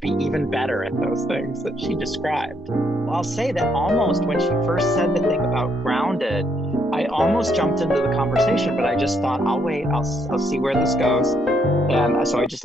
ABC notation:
X:1
M:4/4
L:1/16
Q:"Swing" 1/4=135
K:Eb
V:1 name="Upright piano"
z4 G2 B3 z6 z | z16 | [Bdf]2 [GBe]4 [FGc]4 [FGd]4 [_G=Ae]2- | [_G=Ae]12- [GAe]2 z2 |
[^G^c=e]2 [^FG_e]4 [FGc]4 [Gc=e]4 [=Bd=f]2- | [=Bdf]12- [Bdf]2 z2 | [Bdf]2 [GBe]4 [EFc]4 [FBd]4 [GAe]2 |]
V:2 name="Upright piano"
[G,,G,B,F]8 [C,B,DF]8 | [F,,E,A,G]8 [B,,A,CD]8 | E,,4 [F,G,DE]2 z2 B,,,4 [F,G,DE]2 z2 | =B,,,4 [=A,=B,^C^D]2 z2 ^F,,,4 [A,B,CD]2 z2 |
=E,,4 [^F,^G,^C=E]2 z2 =B,,,4 [F,G,CE]2 z2 | G,,4 [G,=B,F]2 z2 D,,4 [G,B,F]2 z2 | [C,,C,]4 [B,CDEF]2 z2 G,,,4 [B,CDEF]2 z2 |]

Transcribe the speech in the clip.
be even better at those things that she described. I'll say that almost when she first said the thing about grounded, I almost jumped into the conversation, but I just thought, I'll wait, I'll, I'll see where this goes. And so I just